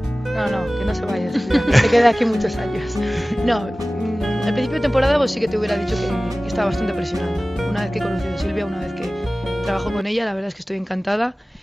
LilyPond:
<<
  \new Staff \with { instrumentName = "Alto saxophone" } { \time 4/4 \key ees \minor \tempo 4 = 144 r8 c''4 b'8 fis'8 r4 b'8~ | b'8 bes'8 gis'8 r8 fis'4 gis'4~ | gis'8 r4. aes'4 bes'4~ | bes'8 r4 f'8 ges'8 bes8 des'8 f'8 |
ges'8 f'8 aes'8 a'8 bes'8 r8 f'8 des'8 | ees'8 f'4 aes'8 bes'8 bes'4 aes'8 | }
  \new Staff \with { instrumentName = "Nylon-string guitar" } { \time 4/4 \key ees \minor << { <a ees'>4 <a c' dis'>4. <a c' dis'>4. | <gis cis' fis'>4 r8 <gis cis' fis'>4. <gis cis' fis'>8 r8 | <ces' ees' aes'>4 <ces' ees' aes'>4 <aes d' f'>8 <aes d' f'>4. | <ges des' f'>4 <ges des' f'>4. <ges des' f'>4 <ges des' f'>8 |
<ges des' f'>8 r8 <ges des' f'>4. <ges des' f'>4. | <ges des' f'>4 <ges des' f'>4 r8 <ges des' f'>4 <aes des' ees'>8 | } \\ { b,2 fis2 | e2 b,2 | f2 bes,2 | ees2 bes,2 |
ees2 bes,2 | ees2 bes,2 | } >> }
  \new Staff \with { instrumentName = "Upright bass" } { \clef bass \time 4/4 \key ees \minor b,,4 b,,4 fis,4. dis,8 | e,4 e,4 b,,4. e,8 | f,4 f,4 bes,,4. bes,,8 | ees,4 ees,4 bes,,4. ees,8 |
ees,4 ees,4 bes,,4. ees,8 | ees,4 ees,4 bes,,4. ees,8 | }
  \new DrumStaff \with { instrumentName = "Drums" } \drummode { \time 4/4 <hh bd>8 hh8 <hh ss>8 <hh bd>8 <hh bd>8 <hh ss>8 hh8 <hh bd>8 | <hh bd ss>8 hh8 hh8 <hh ss>8 <hh bd>8 hh8 <hh ss>8 hh8 | <hh bd>8 hh8 <hh ss>8 hh8 <hh bd>8 <hh ss>8 hh8 hh8 | <hh bd ss>8 hh8 hh8 <hh ss>8 <hh bd>8 hh8 <hh ss>8 hh8 |
<hh bd>8 hh8 <hh ss>8 <hh bd>8 <hh bd>8 <hh ss>8 hh8 <hh bd>8 | <hh bd ss>8 hh8 hh8 <hh bd ss>8 <hh bd>8 hh8 <hh ss>8 <hh bd>8 | }
>>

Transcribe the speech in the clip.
No, no, que no se vaya, Silvia, que se quede aquí muchos años. No, mm, al principio de temporada pues sí que te hubiera dicho que, estaba bastante presionada. Una vez que he conocido a Silvia, una vez que trabajo con ella, la verdad es que estoy encantada.